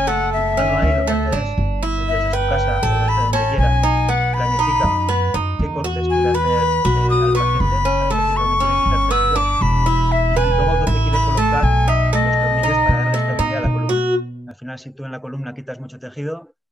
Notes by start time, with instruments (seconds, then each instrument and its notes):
Already playing: upright bass F#1
0.07 cuban tres A3, flute F#5
0.33 flute E5
0.57 cuban tres C#4
0.82 upright bass D2
1.07 cuban tres A3
1.32 upright bass G#1, cuban tres D4
1.58 upright bass G1
1.83 cuban tres E4
2.08 flute E5
2.33 cuban tres B4, flute G5
2.83 upright bass A1, cuban tres A4
3.08 flute B5
3.33 cuban tres C#4, flute A5
3.58 upright bass B1, flute G#5
3.83 cuban tres D#4
4.09 cuban tres B3, flute F#5
4.34 flute B5
4.59 cuban tres D#4
4.83 upright bass F#2
5.09 cuban tres B3
5.34 upright bass F#2, cuban tres D#4
5.59 upright bass E2
5.84 cuban tres F#4
6.10 flute G#5
6.34 cuban tres B4, flute B5
6.85 upright bass B1, cuban tres F#4
7.10 flute D#6
7.35 cuban tres B3, flute C#6
7.60 upright bass F#1, flute B5
7.85 cuban tres C#4
8.10 cuban tres A3, flute A5
8.37 flute C#6
8.60 cuban tres C#4
8.86 upright bass G1
9.11 cuban tres B3, flute E6
9.36 cuban tres D4, flute D6
9.61 upright bass E1, flute B5
9.86 cuban tres E4
10.12 flute E5
10.36 cuban tres B4, flute G#5
10.44 flute A5
10.51 flute G#5
10.87 upright bass A1, cuban tres E4
11.13 flute B5
11.37 cuban tres A3, flute A5
11.62 upright bass B1, flute G#5
11.88 cuban tres D#4, flute E5
12.13 cuban tres A3, flute D#5
12.63 cuban tres D#4
12.89 upright bass B2
13.14 cuban tres A3
13.39 upright bass A2, cuban tres D#4
13.64 upright bass B2
13.89 cuban tres F#4